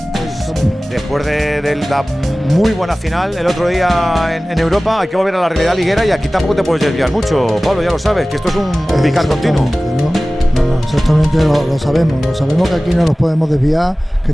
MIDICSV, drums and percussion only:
0, 0, Header, 1, 2, 480
1, 0, Start_track
1, 0, Tempo, 416667
1, 647, Time_signature, 4, 2, 24, 8
1, 15067, End_track
2, 0, Start_track
2, 0, Title_t, "Drums"
2, 162, Note_on_c, 9, 42, 76
2, 171, Note_on_c, 9, 38, 97
2, 277, Note_off_c, 9, 42, 0
2, 286, Note_off_c, 9, 38, 0
2, 464, Note_on_c, 9, 36, 93
2, 467, Note_on_c, 9, 42, 69
2, 580, Note_off_c, 9, 36, 0
2, 582, Note_off_c, 9, 42, 0
2, 644, Note_on_c, 9, 42, 97
2, 646, Note_on_c, 9, 36, 99
2, 759, Note_off_c, 9, 42, 0
2, 761, Note_off_c, 9, 36, 0
2, 949, Note_on_c, 9, 42, 78
2, 1034, Note_on_c, 9, 38, 36
2, 1065, Note_off_c, 9, 42, 0
2, 1120, Note_off_c, 9, 38, 0
2, 1120, Note_on_c, 9, 36, 94
2, 1120, Note_on_c, 9, 38, 102
2, 1125, Note_on_c, 9, 42, 78
2, 1235, Note_off_c, 9, 36, 0
2, 1236, Note_off_c, 9, 38, 0
2, 1240, Note_off_c, 9, 42, 0
2, 1420, Note_on_c, 9, 36, 79
2, 1424, Note_on_c, 9, 42, 81
2, 1518, Note_on_c, 9, 38, 36
2, 1535, Note_off_c, 9, 36, 0
2, 1540, Note_off_c, 9, 42, 0
2, 1607, Note_on_c, 9, 36, 109
2, 1608, Note_on_c, 9, 42, 81
2, 1633, Note_off_c, 9, 38, 0
2, 1722, Note_off_c, 9, 36, 0
2, 1724, Note_off_c, 9, 42, 0
2, 1908, Note_on_c, 9, 42, 71
2, 2023, Note_off_c, 9, 42, 0
2, 2089, Note_on_c, 9, 42, 77
2, 2098, Note_on_c, 9, 38, 108
2, 2204, Note_off_c, 9, 42, 0
2, 2213, Note_off_c, 9, 38, 0
2, 2388, Note_on_c, 9, 36, 84
2, 2391, Note_on_c, 9, 42, 73
2, 2503, Note_off_c, 9, 36, 0
2, 2506, Note_off_c, 9, 42, 0
2, 2572, Note_on_c, 9, 36, 103
2, 2573, Note_on_c, 9, 42, 90
2, 2687, Note_off_c, 9, 36, 0
2, 2688, Note_off_c, 9, 42, 0
2, 2879, Note_on_c, 9, 42, 81
2, 2994, Note_off_c, 9, 42, 0
2, 3046, Note_on_c, 9, 36, 99
2, 3048, Note_on_c, 9, 38, 105
2, 3053, Note_on_c, 9, 42, 80
2, 3161, Note_off_c, 9, 36, 0
2, 3164, Note_off_c, 9, 38, 0
2, 3168, Note_off_c, 9, 42, 0
2, 3346, Note_on_c, 9, 36, 89
2, 3353, Note_on_c, 9, 42, 73
2, 3461, Note_off_c, 9, 36, 0
2, 3468, Note_off_c, 9, 42, 0
2, 3531, Note_on_c, 9, 36, 121
2, 3533, Note_on_c, 9, 42, 77
2, 3647, Note_off_c, 9, 36, 0
2, 3648, Note_off_c, 9, 42, 0
2, 3827, Note_on_c, 9, 42, 69
2, 3942, Note_off_c, 9, 42, 0
2, 4009, Note_on_c, 9, 42, 77
2, 4018, Note_on_c, 9, 38, 106
2, 4124, Note_off_c, 9, 42, 0
2, 4133, Note_off_c, 9, 38, 0
2, 4309, Note_on_c, 9, 36, 83
2, 4311, Note_on_c, 9, 42, 74
2, 4424, Note_off_c, 9, 36, 0
2, 4426, Note_off_c, 9, 42, 0
2, 4490, Note_on_c, 9, 36, 109
2, 4490, Note_on_c, 9, 38, 95
2, 4490, Note_on_c, 9, 49, 74
2, 4605, Note_off_c, 9, 36, 0
2, 4605, Note_off_c, 9, 38, 0
2, 4605, Note_off_c, 9, 49, 0
2, 4786, Note_on_c, 9, 36, 107
2, 4786, Note_on_c, 9, 38, 104
2, 4901, Note_off_c, 9, 36, 0
2, 4901, Note_off_c, 9, 38, 0
2, 5263, Note_on_c, 9, 36, 106
2, 5263, Note_on_c, 9, 38, 99
2, 5379, Note_off_c, 9, 36, 0
2, 5379, Note_off_c, 9, 38, 0
2, 5441, Note_on_c, 9, 38, 100
2, 5441, Note_on_c, 9, 49, 75
2, 5445, Note_on_c, 9, 36, 117
2, 5557, Note_off_c, 9, 38, 0
2, 5557, Note_off_c, 9, 49, 0
2, 5560, Note_off_c, 9, 36, 0
2, 6403, Note_on_c, 9, 49, 98
2, 6406, Note_on_c, 9, 36, 117
2, 6518, Note_off_c, 9, 49, 0
2, 6521, Note_off_c, 9, 36, 0
2, 6708, Note_on_c, 9, 53, 65
2, 6791, Note_on_c, 9, 38, 39
2, 6823, Note_off_c, 9, 53, 0
2, 6878, Note_on_c, 9, 36, 101
2, 6881, Note_off_c, 9, 38, 0
2, 6881, Note_on_c, 9, 38, 115
2, 6885, Note_on_c, 9, 53, 74
2, 6994, Note_off_c, 9, 36, 0
2, 6996, Note_off_c, 9, 38, 0
2, 7001, Note_off_c, 9, 53, 0
2, 7178, Note_on_c, 9, 36, 95
2, 7184, Note_on_c, 9, 53, 61
2, 7276, Note_on_c, 9, 38, 37
2, 7293, Note_off_c, 9, 36, 0
2, 7299, Note_off_c, 9, 53, 0
2, 7364, Note_on_c, 9, 36, 127
2, 7370, Note_on_c, 9, 53, 74
2, 7392, Note_off_c, 9, 38, 0
2, 7479, Note_off_c, 9, 36, 0
2, 7485, Note_off_c, 9, 53, 0
2, 7661, Note_on_c, 9, 53, 65
2, 7776, Note_off_c, 9, 53, 0
2, 7841, Note_on_c, 9, 53, 71
2, 7850, Note_on_c, 9, 38, 105
2, 7956, Note_off_c, 9, 53, 0
2, 7965, Note_off_c, 9, 38, 0
2, 8141, Note_on_c, 9, 36, 101
2, 8145, Note_on_c, 9, 53, 70
2, 8257, Note_off_c, 9, 36, 0
2, 8260, Note_off_c, 9, 53, 0
2, 8323, Note_on_c, 9, 36, 105
2, 8323, Note_on_c, 9, 53, 81
2, 8438, Note_off_c, 9, 36, 0
2, 8438, Note_off_c, 9, 53, 0
2, 8624, Note_on_c, 9, 53, 62
2, 8708, Note_on_c, 9, 38, 40
2, 8739, Note_off_c, 9, 53, 0
2, 8792, Note_off_c, 9, 38, 0
2, 8792, Note_on_c, 9, 38, 115
2, 8795, Note_on_c, 9, 36, 97
2, 8797, Note_on_c, 9, 53, 75
2, 8907, Note_off_c, 9, 38, 0
2, 8910, Note_off_c, 9, 36, 0
2, 8912, Note_off_c, 9, 53, 0
2, 9095, Note_on_c, 9, 36, 89
2, 9099, Note_on_c, 9, 53, 68
2, 9210, Note_off_c, 9, 36, 0
2, 9214, Note_off_c, 9, 53, 0
2, 9279, Note_on_c, 9, 53, 72
2, 9280, Note_on_c, 9, 36, 124
2, 9394, Note_off_c, 9, 53, 0
2, 9395, Note_off_c, 9, 36, 0
2, 9574, Note_on_c, 9, 53, 64
2, 9689, Note_off_c, 9, 53, 0
2, 9757, Note_on_c, 9, 53, 70
2, 9766, Note_on_c, 9, 38, 107
2, 9873, Note_off_c, 9, 53, 0
2, 9881, Note_off_c, 9, 38, 0
2, 10062, Note_on_c, 9, 36, 95
2, 10065, Note_on_c, 9, 53, 68
2, 10177, Note_off_c, 9, 36, 0
2, 10180, Note_off_c, 9, 53, 0
2, 10241, Note_on_c, 9, 53, 79
2, 10245, Note_on_c, 9, 36, 122
2, 10356, Note_off_c, 9, 53, 0
2, 10360, Note_off_c, 9, 36, 0
2, 10549, Note_on_c, 9, 53, 71
2, 10635, Note_on_c, 9, 38, 41
2, 10665, Note_off_c, 9, 53, 0
2, 10719, Note_on_c, 9, 36, 97
2, 10723, Note_off_c, 9, 38, 0
2, 10723, Note_on_c, 9, 38, 112
2, 10728, Note_on_c, 9, 53, 75
2, 10835, Note_off_c, 9, 36, 0
2, 10839, Note_off_c, 9, 38, 0
2, 10843, Note_off_c, 9, 53, 0
2, 11020, Note_on_c, 9, 36, 94
2, 11027, Note_on_c, 9, 53, 65
2, 11121, Note_on_c, 9, 38, 42
2, 11136, Note_off_c, 9, 36, 0
2, 11142, Note_off_c, 9, 53, 0
2, 11206, Note_on_c, 9, 36, 127
2, 11209, Note_on_c, 9, 53, 73
2, 11236, Note_off_c, 9, 38, 0
2, 11321, Note_off_c, 9, 36, 0
2, 11324, Note_off_c, 9, 53, 0
2, 11507, Note_on_c, 9, 53, 67
2, 11622, Note_off_c, 9, 53, 0
2, 11686, Note_on_c, 9, 53, 66
2, 11694, Note_on_c, 9, 38, 116
2, 11801, Note_off_c, 9, 53, 0
2, 11810, Note_off_c, 9, 38, 0
2, 11986, Note_on_c, 9, 36, 98
2, 11993, Note_on_c, 9, 53, 66
2, 12101, Note_off_c, 9, 36, 0
2, 12108, Note_off_c, 9, 53, 0
2, 12167, Note_on_c, 9, 36, 109
2, 12167, Note_on_c, 9, 53, 81
2, 12282, Note_off_c, 9, 36, 0
2, 12282, Note_off_c, 9, 53, 0
2, 12472, Note_on_c, 9, 53, 68
2, 12559, Note_on_c, 9, 38, 44
2, 12587, Note_off_c, 9, 53, 0
2, 12640, Note_on_c, 9, 36, 112
2, 12645, Note_off_c, 9, 38, 0
2, 12645, Note_on_c, 9, 38, 115
2, 12649, Note_on_c, 9, 53, 73
2, 12755, Note_off_c, 9, 36, 0
2, 12760, Note_off_c, 9, 38, 0
2, 12764, Note_off_c, 9, 53, 0
2, 12940, Note_on_c, 9, 36, 95
2, 12949, Note_on_c, 9, 53, 69
2, 13036, Note_on_c, 9, 38, 36
2, 13055, Note_off_c, 9, 36, 0
2, 13064, Note_off_c, 9, 53, 0
2, 13125, Note_on_c, 9, 36, 127
2, 13129, Note_off_c, 9, 38, 0
2, 13129, Note_on_c, 9, 38, 66
2, 13240, Note_off_c, 9, 36, 0
2, 13244, Note_off_c, 9, 38, 0
2, 13288, Note_on_c, 9, 38, 66
2, 13403, Note_off_c, 9, 38, 0
2, 13610, Note_on_c, 9, 45, 77
2, 13725, Note_off_c, 9, 45, 0
2, 13772, Note_on_c, 9, 43, 99
2, 13887, Note_off_c, 9, 43, 0
2, 13934, Note_on_c, 9, 43, 89
2, 14049, Note_off_c, 9, 43, 0
2, 14090, Note_on_c, 9, 53, 83
2, 14091, Note_on_c, 9, 36, 113
2, 14205, Note_off_c, 9, 53, 0
2, 14207, Note_off_c, 9, 36, 0
2, 14397, Note_on_c, 9, 53, 61
2, 14486, Note_on_c, 9, 38, 43
2, 14512, Note_off_c, 9, 53, 0
2, 14567, Note_on_c, 9, 36, 109
2, 14572, Note_off_c, 9, 38, 0
2, 14572, Note_on_c, 9, 38, 108
2, 14577, Note_on_c, 9, 53, 70
2, 14683, Note_off_c, 9, 36, 0
2, 14687, Note_off_c, 9, 38, 0
2, 14692, Note_off_c, 9, 53, 0
2, 14868, Note_on_c, 9, 36, 92
2, 14877, Note_on_c, 9, 53, 65
2, 14966, Note_on_c, 9, 38, 40
2, 14983, Note_off_c, 9, 36, 0
2, 14992, Note_off_c, 9, 53, 0
2, 15067, Note_off_c, 9, 38, 0
2, 15067, End_track
0, 0, End_of_file